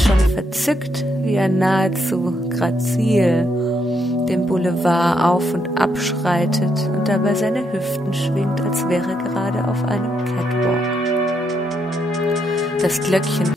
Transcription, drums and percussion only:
0.05 snare, cabasa
0.19 shaker
0.62 shaker
0.84 shaker
1.06 shaker
1.28 shaker
1.50 shaker
1.71 shaker
1.93 shaker
2.14 shaker
2.36 shaker
2.58 shaker
2.80 shaker
3.01 shaker
3.23 shaker
3.45 shaker
3.66 shaker
3.89 shaker
4.10 shaker
4.32 shaker
4.54 shaker
4.75 shaker
4.97 shaker
5.19 shaker
5.41 shaker
5.63 shaker
5.84 shaker
6.06 shaker
6.28 shaker
6.50 shaker
6.71 shaker
6.93 shaker
7.14 shaker
7.37 shaker
7.58 shaker
7.80 shaker
8.02 shaker
8.23 shaker
8.45 shaker
8.67 shaker
8.88 shaker
9.10 shaker
9.32 shaker
9.54 shaker
9.75 shaker
9.97 shaker
10.19 shaker
10.40 shaker
10.62 shaker
10.84 shaker
11.06 shaker
11.28 shaker
11.49 shaker
11.71 shaker
11.93 shaker
12.14 shaker
12.36 shaker
12.58 shaker
12.79 shaker
13.02 shaker
13.23 shaker
13.45 shaker

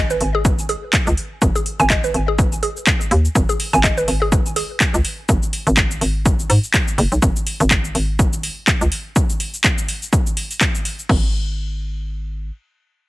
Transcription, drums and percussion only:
0.10 shaker
0.21 open hi-hat
0.45 kick, shaker
0.59 shaker
0.69 open hi-hat
0.93 kick, clap, shaker
1.07 shaker
1.17 open hi-hat
1.42 kick, shaker
1.56 shaker
1.66 open hi-hat
1.80 open hi-hat, shaker
1.90 kick, clap, open hi-hat, shaker
2.04 shaker
2.14 open hi-hat
2.39 kick, shaker
2.52 shaker
2.63 open hi-hat
2.77 shaker
2.87 kick, clap, shaker
3.01 shaker
3.11 open hi-hat
3.25 shaker
3.35 kick, shaker
3.49 shaker
3.60 open hi-hat
3.73 open hi-hat, shaker
3.84 kick, clap, open hi-hat, shaker
3.98 shaker
4.08 open hi-hat
4.32 kick, shaker
4.46 shaker
4.56 open hi-hat
4.80 kick, clap, shaker
4.94 shaker
5.05 open hi-hat
5.29 kick, shaker
5.43 shaker
5.53 open hi-hat
5.67 open hi-hat, shaker
5.77 kick, clap, open hi-hat, shaker
5.91 shaker
6.01 open hi-hat
6.26 kick, shaker
6.39 shaker
6.50 open hi-hat
6.64 shaker
6.74 kick, clap, shaker
6.88 shaker
6.98 open hi-hat
7.12 shaker
7.22 kick, shaker
7.36 shaker
7.47 open hi-hat
7.60 open hi-hat, shaker
7.71 kick, clap, open hi-hat, shaker
7.85 shaker
7.95 open hi-hat
8.19 kick, shaker
8.33 shaker
8.43 open hi-hat
8.68 kick, clap, shaker
8.81 shaker
8.92 open hi-hat
9.16 kick, shaker
9.30 shaker
9.40 open hi-hat
9.54 open hi-hat, shaker
9.64 kick, clap, open hi-hat, shaker
9.78 shaker
9.89 open hi-hat
10.02 shaker
10.13 kick, shaker
10.27 shaker
10.37 open hi-hat
10.51 open hi-hat, shaker
10.61 kick, clap, shaker
10.75 shaker
10.85 open hi-hat
10.99 shaker
11.09 kick, crash

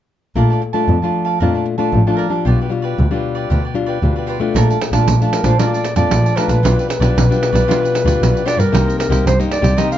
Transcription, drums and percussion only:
4.56 pandeiro
4.71 pandeiro
4.82 pandeiro
4.93 pandeiro
5.08 pandeiro
5.22 pandeiro
5.33 pandeiro
5.44 pandeiro
5.59 pandeiro
5.74 pandeiro
5.85 pandeiro
5.96 pandeiro
6.11 pandeiro
6.26 pandeiro
6.37 pandeiro
6.49 pandeiro
6.65 pandeiro
6.79 pandeiro
6.90 pandeiro
7.02 pandeiro
7.18 pandeiro
7.32 pandeiro
7.43 pandeiro
7.55 pandeiro
7.71 pandeiro
7.85 pandeiro
7.95 pandeiro
8.07 pandeiro
8.23 pandeiro
8.37 pandeiro
8.48 pandeiro
8.60 pandeiro
8.75 pandeiro
8.89 pandeiro
9.00 pandeiro
9.12 pandeiro
9.27 pandeiro
9.40 pandeiro
9.52 pandeiro
9.64 pandeiro
9.78 pandeiro
9.92 pandeiro

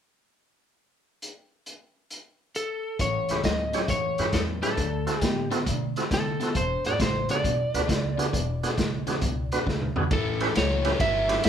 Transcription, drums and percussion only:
1.22 closed hi-hat
1.66 closed hi-hat
2.10 closed hi-hat
2.55 closed hi-hat
2.99 kick, closed hi-hat
3.29 snare, closed hi-hat
3.44 kick, snare, closed hi-hat
3.73 snare, closed hi-hat
3.88 kick, closed hi-hat
4.18 snare, closed hi-hat
4.33 kick, snare, closed hi-hat
4.63 snare, closed hi-hat
4.77 kick, closed hi-hat
5.07 snare, closed hi-hat
5.21 kick, snare, closed hi-hat
5.51 snare, closed hi-hat
5.66 kick, closed hi-hat
5.96 snare, closed hi-hat
6.11 kick, snare, closed hi-hat
6.41 snare, closed hi-hat
6.55 kick, closed hi-hat
6.85 snare, closed hi-hat
7.00 kick, snare, closed hi-hat
7.29 snare, closed hi-hat
7.44 kick, closed hi-hat
7.74 snare, closed hi-hat
7.89 kick, snare, closed hi-hat
8.19 snare, closed hi-hat
8.33 kick, closed hi-hat
8.63 snare, closed hi-hat
8.78 kick, snare, closed hi-hat
9.07 snare, closed hi-hat
9.21 kick, closed hi-hat
9.52 snare, closed hi-hat
9.67 kick, snare
9.82 mid tom
9.96 floor tom
10.11 kick, ride
10.40 snare, ride
10.55 snare, ride
10.85 snare, ride
11.00 kick, ride
11.29 snare, ride
11.44 snare, ride

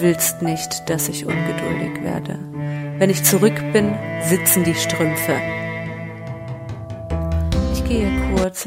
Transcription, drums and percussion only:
5.86 high tom
6.27 mid tom
6.48 mid tom
6.69 mid tom
6.90 mid tom
7.10 floor tom
7.32 floor tom
7.52 kick, floor tom, crash
8.37 snare

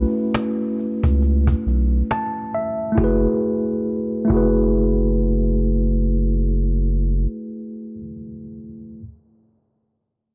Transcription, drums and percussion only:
0.34 cajon slap
0.79 cajon slap
1.03 cajon bass
1.22 cajon slap
1.47 cajon bass
1.68 cajon slap
2.11 cajon slap
2.59 cajon slap
2.98 cajon bass
4.30 cajon bass

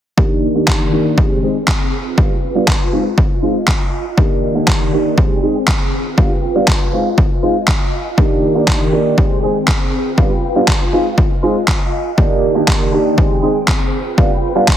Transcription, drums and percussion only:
0.18 kick
0.68 kick, clap
1.18 kick
1.68 kick, clap
2.18 kick
2.68 kick, clap
3.18 kick
3.68 kick, clap
4.18 kick
4.68 kick, clap
5.18 kick
5.68 kick, clap
6.18 kick
6.68 kick, clap
7.18 kick
7.68 kick, clap
8.18 kick
8.68 kick, clap
9.18 kick
9.68 kick, clap
10.18 kick
10.68 kick, clap
11.18 kick
11.68 kick, clap
12.18 kick
12.68 kick, clap
13.18 kick
13.68 kick, clap
14.18 kick
14.68 kick, clap

